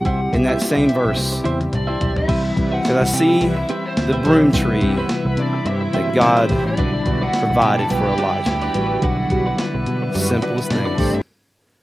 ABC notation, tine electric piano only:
X:1
M:4/4
L:1/8
Q:"Swing 16ths" 1/4=107
K:Clyd
V:1 name="Tine electric piano"
[G,CEG]6- [G,CEG] z | [E,G,CE]8 | [C,E,G,B,E]4- [C,E,G,B,E] [E,G,CF]3 | [D,G,B,D]8 |
[D,F,G,B,D]6- [D,F,G,B,D] [D,G,A,CD] |]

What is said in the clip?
in that same verse. Because I see the broom tree that God provided for Elijah. Simplest things